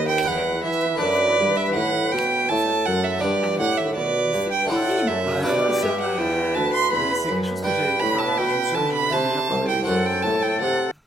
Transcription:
0.00 0.21 D#2 medium
0.00 0.28 D#2 medium
0.00 0.19 A3 medium
0.00 0.20 B3 medium
0.00 0.20 B4 medium
0.00 0.21 B4 medium
0.08 0.29 G5 medium
0.23 0.59 E2 medium
0.23 0.63 E2 medium
0.23 0.97 B3 medium
0.23 0.97 B4 medium
0.23 2.51 B4 medium
0.27 0.64 F#5 medium
0.63 0.96 E3 medium
0.63 1.00 E3 medium
0.63 0.99 E5 medium
0.96 1.34 A3 medium
0.96 3.17 D4 medium
0.96 3.17 A4 medium
1.00 1.34 F#2 medium
1.00 1.37 F#2 medium
1.00 1.58 D5 medium
1.39 1.72 G2 medium
1.39 1.75 G2 medium
1.57 1.74 E5 medium
1.74 2.08 A2 medium
1.74 2.12 A2 medium
1.74 2.14 F#5 medium
2.12 2.45 B2 medium
2.12 2.49 B2 medium
2.12 2.50 G5 medium
2.49 2.82 A2 medium
2.49 2.86 A2 medium
2.49 3.22 A4 medium
2.49 2.87 A5 medium
2.86 3.19 F#2 medium
2.86 3.22 F#2 medium
2.86 3.05 F#5 medium
3.04 3.23 E5 medium
3.18 3.56 B3 medium
3.18 3.57 D4 soft
3.18 4.66 G4 medium
3.18 3.59 D5 medium
3.23 3.56 G2 medium
3.23 3.59 G2 medium
3.23 3.95 G4 medium
3.59 3.92 A2 medium
3.59 3.96 A2 medium
3.59 3.79 F#5 medium
3.77 3.95 E5 medium
3.95 4.29 B2 medium
3.95 4.33 B2 medium
3.95 4.70 B4 medium
3.95 4.50 D5 medium
4.33 4.66 G2 medium
4.33 4.70 G2 medium
4.51 4.70 G5 medium
4.65 5.39 A3 soft
4.65 5.40 D4 soft
4.65 5.41 C5 soft
4.70 5.03 A2 medium
4.70 5.07 A2 medium
4.70 5.18 A4 medium
4.70 5.09 F#5 medium
5.06 5.40 F#2 medium
5.06 5.44 F#2 medium
5.06 5.44 E5 medium
5.42 5.80 B2 medium
5.42 5.78 B2 medium
5.42 7.59 D4 soft
5.42 6.20 G4 medium
5.42 7.60 B4 medium
5.42 5.84 D5 medium
5.81 6.14 G2 medium
5.81 6.17 G2 medium
5.81 6.00 E5 medium
6.01 6.19 F#5 medium
6.18 6.54 E2 medium
6.18 6.51 E2 medium
6.18 7.65 B4 medium
6.18 6.56 G5 medium
6.55 6.91 D2 medium
6.55 6.88 D2 medium
6.55 6.73 A5 medium
6.74 6.91 C6 medium
6.91 7.29 E2 medium
6.91 7.25 E2 medium
6.91 7.28 B5 medium
7.28 7.64 F#2 medium
7.28 7.62 F#2 medium
7.63 8.03 G2 medium
7.63 7.98 G2 medium
7.63 9.07 D4 soft
7.63 9.07 B4 soft
7.63 9.09 B4 medium
7.63 8.01 G5 medium
8.00 8.37 A2 medium
8.00 8.35 A2 medium
8.00 8.20 B5 medium
8.19 8.39 A5 medium
8.38 8.77 B2 medium
8.38 8.72 B2 medium
8.38 8.76 G5 medium
8.75 9.12 D3 medium
8.75 9.09 D3 medium
8.75 8.92 A5 medium
8.93 9.14 B5 medium
9.10 9.48 C3 medium
9.10 9.46 C3 medium
9.10 9.83 E4 soft
9.10 9.83 B4 soft
9.10 9.84 C5 medium
9.10 9.68 A5 medium
9.50 9.86 C2 medium
9.50 9.83 C2 medium
9.68 9.85 G5 medium
9.83 10.23 F#2 medium
9.83 10.91 C4 soft
9.83 10.91 F#4 soft
9.83 10.91 A4 soft
9.83 10.91 A4 medium
9.83 10.07 F#5 medium
9.87 10.20 F#2 medium
10.06 10.24 G5 medium
10.22 10.63 A2 medium
10.22 10.57 A2 soft
10.22 10.44 A5 medium
10.42 10.60 G5 medium
10.61 10.91 C3 medium
10.61 10.91 C3 soft
10.61 10.91 F#5 medium

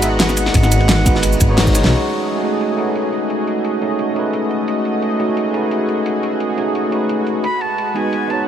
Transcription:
0.00 0.53 G#1 loud
0.00 1.05 G#3 medium
0.00 1.05 B3 medium
0.00 0.02 D#4 medium
0.00 1.04 D#4 medium
0.00 0.04 F#4 medium
0.00 1.88 F#4 medium
0.00 1.05 F#4 medium
0.00 1.07 B4 medium
0.00 1.88 B4 medium
0.00 0.05 D#5 medium
0.00 0.08 E5 medium
0.00 1.88 F#5 medium
0.00 closed hi-hat medium
0.00 ride medium
0.00 shaker medium
0.05 1.05 D#5 medium
0.20 0.26 F#5 medium
0.20 snare loud
0.20 closed hi-hat loud
0.20 ride loud
0.29 snare medium
0.29 shaker soft
0.37 1.54 F#5 loud
0.37 open hi-hat medium
0.37 ride medium
0.37 shaker medium
0.46 snare medium
0.46 snare soft
0.54 1.39 G#1 loud
0.54 kick loud
0.54 closed hi-hat loud
0.54 ride loud
0.63 snare soft
0.63 shaker soft
0.71 closed hi-hat medium
0.71 ride medium
0.71 shaker medium
0.80 ride soft
0.89 snare loud
0.89 closed hi-hat loud
0.89 ride medium
1.05 1.38 G#3 medium
1.05 1.38 B3 medium
1.05 1.39 D#4 medium
1.05 1.39 F#4 medium
1.05 1.39 B4 medium
1.05 kick loud
1.05 snare soft
1.05 closed hi-hat medium
1.05 ride medium
1.05 shaker medium
1.15 snare soft
1.23 closed hi-hat loud
1.23 ride medium
1.32 shaker soft
1.40 1.84 G#1 medium
1.40 kick loud
1.40 closed hi-hat medium
1.40 ride medium
1.40 shaker medium
1.48 1.72 G#3 loud
1.48 1.73 B3 medium
1.48 1.73 D#4 medium
1.48 1.73 F#4 medium
1.48 1.74 C#5 loud
1.57 snare loud
1.57 closed hi-hat loud
1.57 open hi-hat medium
1.67 kick medium
1.67 shaker soft
1.74 2.09 G#3 medium
1.74 2.09 C#4 medium
1.74 2.09 D#4 medium
1.74 2.10 F#4 medium
1.74 2.10 C#5 loud
1.74 open hi-hat medium
1.74 ride medium
1.74 shaker medium
1.84 1.91 B1 medium
1.84 snare medium
1.92 7.40 A3 medium
1.92 8.48 F#4 medium
1.92 4.65 G#4 medium
1.92 7.40 D#5 medium
1.92 closed hi-hat medium
2.09 closed hi-hat medium
2.27 closed hi-hat medium
2.43 2.75 A3 medium
2.43 2.76 C#4 medium
2.43 2.77 D#4 medium
2.43 2.77 F#4 medium
2.43 2.77 G#4 medium
2.43 closed hi-hat medium
2.61 closed hi-hat medium
2.76 3.79 A3 medium
2.76 3.79 C#4 medium
2.76 3.80 D#4 medium
2.76 3.80 F#4 medium
2.76 closed hi-hat medium
2.81 3.81 B4 medium
2.95 closed hi-hat medium
3.13 open hi-hat medium
3.30 closed hi-hat medium
3.47 closed hi-hat medium
3.65 closed hi-hat medium
3.80 4.13 A3 medium
3.80 4.14 C#4 medium
3.80 4.15 D#4 medium
3.80 4.15 F#4 medium
3.80 4.15 G#4 medium
3.80 closed hi-hat medium
3.99 closed hi-hat medium
4.14 5.17 A3 medium
4.14 5.17 C#4 medium
4.14 5.18 D#4 medium
4.14 5.18 F#4 medium
4.14 closed hi-hat medium
4.19 5.19 B4 medium
4.33 closed hi-hat medium
4.51 open hi-hat medium
4.68 7.41 G#4 medium
4.68 closed hi-hat medium
4.85 closed hi-hat medium
5.02 closed hi-hat medium
5.18 5.50 A3 medium
5.18 5.52 C#4 medium
5.18 5.53 D#4 medium
5.18 5.53 F#4 medium
5.18 5.53 G#4 medium
5.18 closed hi-hat medium
5.37 closed hi-hat medium
5.51 6.54 A3 medium
5.51 6.55 C#4 medium
5.51 6.56 D#4 medium
5.51 6.56 F#4 medium
5.51 closed hi-hat medium
5.57 6.57 B4 medium
5.71 closed hi-hat medium
5.89 open hi-hat medium
6.06 closed hi-hat medium
6.23 closed hi-hat medium
6.40 closed hi-hat medium
6.56 6.88 A3 medium
6.56 6.90 C#4 medium
6.56 6.91 D#4 medium
6.56 6.91 F#4 medium
6.56 6.91 G#4 medium
6.56 closed hi-hat medium
6.75 closed hi-hat medium
6.90 7.42 A3 medium
6.90 7.42 C#4 medium
6.90 7.43 D#4 medium
6.90 7.44 F#4 medium
6.90 closed hi-hat medium
6.95 7.44 B4 medium
7.09 closed hi-hat medium
7.27 open hi-hat medium
7.44 8.48 G#3 medium
7.44 8.48 B4 medium
7.44 7.63 B5 loud
7.44 closed hi-hat medium
7.61 7.97 A5 loud
7.61 closed hi-hat medium
7.78 closed hi-hat medium
7.94 8.26 G#3 medium
7.94 8.27 B3 medium
7.94 8.28 D#4 medium
7.94 8.29 F#4 medium
7.94 8.29 G#4 medium
7.94 8.32 G#5 loud
7.94 closed hi-hat medium
8.13 closed hi-hat medium
8.27 8.48 G#3 medium
8.27 8.48 B3 medium
8.27 8.48 D#4 medium
8.27 8.48 F#4 medium
8.27 8.47 A5 medium
8.27 closed hi-hat medium
8.33 8.48 C#5 medium

